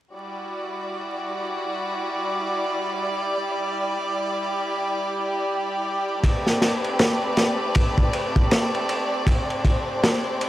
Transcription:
0.15 6.19 G3 medium
0.15 6.19 E4 medium
0.15 3.16 F#4 medium
0.15 6.19 D5 medium
3.20 10.48 G4 medium
6.24 10.48 A3 medium
6.24 10.48 C4 medium
6.24 9.25 B4 medium
6.24 10.48 D5 medium
6.24 kick medium
6.24 ride medium
6.47 snare soft
6.62 snare soft
6.62 ride medium
6.84 ride soft
6.99 snare loud
6.99 ride medium
7.37 snare medium
7.37 ride medium
7.75 kick loud
7.75 ride medium
7.98 kick medium
8.13 ride medium
8.36 kick medium
8.51 snare loud
8.51 ride medium
8.75 ride soft
8.89 ride medium
9.27 10.48 C5 medium
9.27 kick medium
9.27 ride medium
9.50 ride soft
9.65 kick medium
9.65 ride medium
10.04 snare loud
10.04 ride medium
10.41 ride medium

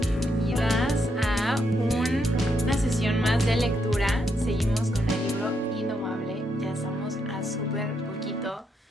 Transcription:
0.00 0.51 A1 medium
0.00 5.39 A2 medium
0.00 0.50 B3 medium
0.00 0.51 E4 medium
0.00 0.52 G#4 medium
0.00 0.52 A4 medium
0.00 0.53 C#5 medium
0.00 5.39 C#5 medium
0.00 kick loud
0.00 closed hi-hat medium
0.00 shaker medium
0.04 5.39 B3 medium
0.22 closed hi-hat soft
0.22 muted conga medium
0.22 shaker soft
0.52 0.84 A1 medium
0.52 2.34 B3 medium
0.52 2.35 E4 medium
0.52 2.35 G#4 medium
0.56 2.36 A4 medium
0.56 2.37 C#5 loud
0.56 high conga medium
0.56 shaker medium
0.71 snare medium
0.71 closed hi-hat medium
0.71 muted conga medium
0.71 shaker medium
0.89 1.02 A1 medium
0.89 closed hi-hat soft
0.89 shaker soft
1.04 muted conga medium
1.23 kick loud
1.23 closed hi-hat soft
1.23 shaker medium
1.37 1.91 A2 medium
1.37 closed hi-hat medium
1.37 shaker medium
1.57 closed hi-hat soft
1.57 muted conga soft
1.57 high conga medium
1.57 shaker soft
1.72 low conga medium
1.90 2.18 E2 medium
1.90 closed hi-hat soft
1.90 muted conga medium
1.90 shaker medium
2.06 closed hi-hat medium
2.06 shaker soft
2.24 2.69 A1 medium
2.24 closed hi-hat soft
2.24 shaker soft
2.35 3.19 B3 medium
2.35 3.20 E4 medium
2.35 3.21 G#4 medium
2.40 3.22 A4 medium
2.40 3.22 C#5 medium
2.40 snare medium
2.40 muted conga medium
2.40 high conga medium
2.59 shaker medium
2.72 3.21 A1 loud
2.72 kick loud
2.72 closed hi-hat medium
2.72 muted conga medium
2.72 shaker medium
2.92 closed hi-hat soft
2.92 shaker soft
3.22 3.53 A1 medium
3.22 5.04 B3 medium
3.22 5.04 E4 medium
3.22 5.05 G#4 medium
3.22 high conga medium
3.26 5.06 A4 medium
3.26 5.07 C#5 loud
3.26 closed hi-hat soft
3.26 muted conga medium
3.26 shaker medium
3.41 snare medium
3.41 closed hi-hat medium
3.41 shaker medium
3.59 3.72 A1 medium
3.59 closed hi-hat soft
3.59 muted conga medium
3.59 shaker soft
3.93 kick loud
3.93 closed hi-hat soft
3.93 shaker medium
4.07 4.56 A1 medium
4.07 kick medium
4.07 closed hi-hat medium
4.07 muted conga medium
4.07 shaker medium
4.27 closed hi-hat soft
4.27 high conga medium
4.27 low conga medium
4.27 shaker soft
4.42 muted conga medium
4.60 4.88 A2 medium
4.60 kick medium
4.60 closed hi-hat soft
4.60 shaker medium
4.77 closed hi-hat medium
4.77 shaker medium
4.94 5.07 A1 medium
4.94 closed hi-hat soft
4.94 muted conga medium
4.94 shaker soft
5.07 5.38 B3 medium
5.07 5.40 D4 medium
5.07 5.42 E4 medium
5.07 5.43 A4 medium
5.07 5.44 C#5 medium
5.07 snare medium
5.07 high conga medium
5.29 closed hi-hat soft
5.29 muted conga medium
5.29 shaker medium
5.40 8.49 B3 medium
5.40 8.49 D4 medium
5.40 8.49 E4 medium
5.44 8.49 D3 medium
5.44 8.49 A3 medium
5.44 8.49 B3 medium
5.44 8.49 E4 medium
5.44 8.49 A4 medium
5.44 8.49 C#5 medium
5.44 shaker soft
5.63 shaker soft
5.97 shaker medium
6.11 shaker soft
6.30 shaker soft
6.64 shaker medium
6.79 shaker soft
6.98 shaker soft
7.32 shaker medium
7.46 shaker soft
7.65 shaker soft
7.99 shaker medium
8.14 shaker soft
8.33 shaker soft

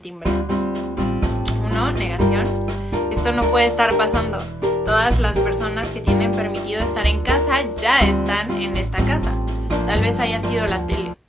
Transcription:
0.25 0.94 D2 medium
0.25 1.20 D3 soft
0.25 0.39 G3 soft
0.25 0.40 C4 soft
0.25 0.40 F4 medium
0.25 kick soft
0.25 cross-stick medium
0.25 snare soft
0.49 0.94 G3 soft
0.49 0.94 C4 medium
0.49 0.94 F4 medium
0.49 snare soft
0.74 snare soft
0.97 1.21 A1 medium
0.97 1.66 G3 medium
0.97 1.67 C4 soft
0.97 1.67 F4 medium
0.97 kick soft
0.97 snare soft
1.22 1.45 A1 medium
1.22 2.17 A2 soft
1.22 kick soft
1.22 cross-stick medium
1.22 snare soft
1.46 2.15 A1 medium
1.46 snare soft
1.70 2.15 G3 soft
1.70 2.15 C4 soft
1.70 2.16 F4 soft
1.70 snare soft
1.95 kick soft
1.95 cross-stick medium
1.95 snare soft
2.18 2.88 G1 medium
2.18 3.14 G3 soft
2.18 2.67 D4 soft
2.18 2.68 F4 medium
2.18 2.68 A#4 medium
2.18 kick soft
2.18 snare soft
2.44 snare soft
2.68 cross-stick soft
2.68 snare soft
2.92 3.15 D2 medium
2.92 3.37 D4 soft
2.92 3.37 F4 medium
2.92 3.37 A#4 medium
2.92 kick soft
2.92 snare soft
3.16 3.39 D2 medium
3.16 4.11 D3 soft
3.16 kick soft
3.16 snare soft
3.41 4.10 D2 medium
3.41 3.86 D4 medium
3.41 3.86 F4 medium
3.41 3.86 A#4 medium
3.41 cross-stick medium
3.41 snare soft
3.65 snare soft
3.89 4.34 D4 soft
3.89 4.34 G4 soft
3.89 4.35 A#4 medium
3.89 kick soft
3.89 snare soft
4.13 4.82 E1 medium
4.13 5.08 E3 soft
4.13 kick medium
4.13 cross-stick medium
4.13 snare soft
4.38 snare soft
4.62 5.10 D4 soft
4.62 5.11 G4 soft
4.62 5.11 A#4 medium
4.62 snare soft
4.86 5.09 A#1 medium
4.86 kick soft
4.86 snare soft
5.10 5.33 A#1 medium
5.10 6.05 E3 soft
5.10 kick soft
5.10 cross-stick soft
5.10 snare soft
5.35 6.03 A#1 medium
5.35 6.04 D4 medium
5.35 6.04 G4 medium
5.35 6.04 A#4 medium
5.35 snare soft
5.59 snare soft
5.83 kick soft
5.83 cross-stick medium
5.83 snare soft
6.07 6.76 G1 medium
6.07 7.02 G3 soft
6.07 6.76 D4 soft
6.07 6.76 F4 medium
6.07 6.76 A#4 medium
6.07 kick medium
6.07 snare soft
6.32 snare soft
6.55 cross-stick soft
6.55 snare soft
6.80 7.03 D2 medium
6.80 7.25 D4 soft
6.80 7.25 F4 medium
6.80 7.25 A#4 soft
6.80 kick soft
6.80 snare soft
7.04 7.27 D2 medium
7.04 7.99 D3 soft
7.04 kick medium
7.04 snare soft
7.28 7.97 D2 medium
7.28 7.97 D4 soft
7.28 7.97 F4 medium
7.28 7.98 A#4 medium
7.28 cross-stick medium
7.28 snare soft
7.52 snare soft
7.77 kick soft
7.77 snare soft
8.00 8.70 D2 medium
8.00 8.95 D3 soft
8.00 8.32 G3 medium
8.00 8.32 C4 medium
8.00 8.32 F4 soft
8.00 kick medium
8.00 cross-stick soft
8.00 snare soft
8.25 snare soft
8.48 8.80 G3 soft
8.48 8.80 C4 soft
8.48 8.81 F4 soft
8.48 snare soft
8.73 8.96 A1 medium
8.73 kick soft
8.73 snare soft
8.98 9.21 A1 medium
8.98 9.93 A2 soft
8.98 9.67 G3 soft
8.98 9.67 C4 soft
8.98 9.67 F4 medium
8.98 kick soft
8.98 cross-stick soft
8.98 snare soft
9.22 9.91 A1 medium
9.22 snare soft
9.46 snare soft
9.70 10.39 F3 medium
9.70 10.39 A#3 soft
9.70 10.40 D4 medium
9.70 kick soft
9.70 cross-stick medium
9.70 snare soft
9.94 10.63 G1 medium
9.94 10.89 G2 soft
9.94 kick medium
9.94 snare soft
10.19 snare soft
10.43 11.12 F3 soft
10.43 11.12 A#3 soft
10.43 11.12 D4 soft
10.43 cross-stick soft
10.43 snare soft
10.67 10.90 D2 medium
10.67 kick soft
10.67 snare soft
10.92 11.14 D2 medium
10.92 11.15 D3 soft
10.92 kick medium
10.92 snare soft

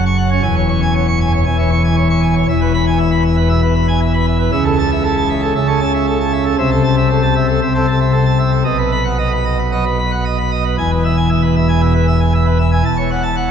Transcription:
0.00 0.39 F#1 medium
0.00 0.39 F#2 medium
0.06 0.17 C#6 medium
0.18 0.29 F#5 medium
0.31 0.42 C#4 medium
0.31 0.42 C#5 medium
0.42 1.44 E1 medium
0.42 1.44 E2 medium
0.42 0.54 G#5 medium
0.56 0.68 C#5 medium
0.69 0.80 C#6 medium
0.82 0.93 G#5 medium
0.95 1.06 C#5 medium
1.08 1.19 C#6 medium
1.20 1.32 G#5 medium
1.33 1.45 C#5 medium
1.46 2.45 E1 medium
1.46 2.45 E2 medium
1.46 1.57 G#5 medium
1.58 1.70 E3 medium
1.58 1.70 C#5 medium
1.71 1.83 C#6 medium
1.84 1.95 G#5 medium
1.97 2.08 C#5 medium
2.10 2.21 C#6 medium
2.23 2.34 G#5 medium
2.36 2.46 C#5 medium
2.49 4.49 E1 medium
2.49 4.49 E2 medium
2.49 2.60 E5 medium
2.61 2.72 B4 medium
2.74 2.85 B5 loud
2.87 2.98 G#5 medium
2.99 3.10 E5 medium
3.12 3.23 B5 medium
3.25 3.36 E5 medium
3.37 3.48 B4 medium
3.49 3.61 B2 medium
3.49 3.61 E5 medium
3.62 3.74 B4 medium
3.75 3.87 B5 medium
3.88 4.00 G#5 medium
4.00 4.12 E5 medium
4.14 4.25 B5 medium
4.26 4.38 E5 medium
4.39 4.50 B4 medium
4.52 5.53 C#2 loud
4.52 5.53 C#3 medium
4.52 4.64 E5 medium
4.65 4.77 A4 medium
4.79 4.90 A5 loud
4.91 5.03 E5 medium
5.04 5.15 A4 medium
5.17 5.28 A5 medium
5.29 5.41 E5 medium
5.42 5.54 A4 medium
5.55 6.55 C#2 medium
5.55 6.55 C#3 medium
5.55 5.67 E5 medium
5.68 5.79 C#4 medium
5.68 5.79 A4 medium
5.80 5.92 A5 medium
5.94 6.05 E5 medium
6.07 6.18 A4 medium
6.21 6.32 A5 medium
6.33 6.44 E5 medium
6.46 6.56 A4 medium
6.58 7.60 C2 medium
6.58 7.60 C3 loud
6.58 6.70 E5 medium
6.71 6.82 A4 medium
6.84 6.95 A5 loud
6.97 7.08 E5 medium
7.10 7.21 A4 medium
7.23 7.34 A5 medium
7.35 7.46 E5 medium
7.48 7.60 A4 medium
7.62 8.63 C2 medium
7.62 8.63 C3 medium
7.62 7.73 E5 medium
7.75 7.86 C4 medium
7.75 7.86 A4 medium
7.87 7.99 A5 medium
8.00 8.12 E5 medium
8.12 8.24 A4 medium
8.26 8.37 A5 medium
8.39 8.51 E5 medium
8.52 8.63 A4 medium
8.64 10.74 B1 medium
8.64 10.75 B2 medium
8.64 8.77 D#5 medium
8.78 8.91 B4 medium
8.92 9.04 B5 medium
9.05 9.17 F#5 medium
9.18 9.31 D#5 medium
9.32 9.44 B5 medium
9.45 9.57 D#5 medium
9.59 9.71 B4 medium
9.72 9.84 F#3 medium
9.72 9.84 D#5 medium
9.86 9.98 B4 medium
9.99 10.11 B5 medium
10.11 10.24 F#5 medium
10.25 10.37 D#5 medium
10.38 10.51 B5 medium
10.51 10.64 D#5 medium
10.64 10.76 B4 medium
10.78 12.82 E1 medium
10.78 12.82 E2 medium
10.78 10.90 G#5 loud
10.91 11.03 B4 medium
11.04 11.16 E5 medium
11.17 11.29 G#5 medium
11.29 11.42 E5 medium
11.42 11.55 B4 medium
11.56 11.68 E5 medium
11.68 11.81 G#5 medium
11.81 11.93 B2 medium
11.81 11.93 E5 medium
11.94 12.06 B4 medium
12.07 12.19 E5 medium
12.20 12.32 G#5 medium
12.34 12.46 E5 medium
12.46 12.58 B4 medium
12.59 12.71 E5 medium
12.72 12.83 G#5 medium
12.85 13.50 E1 medium
12.85 13.50 E2 medium
12.85 12.97 A5 loud
12.97 13.10 C#5 medium
13.11 13.23 F#5 medium
13.23 13.35 A5 medium
13.37 13.48 F#5 medium

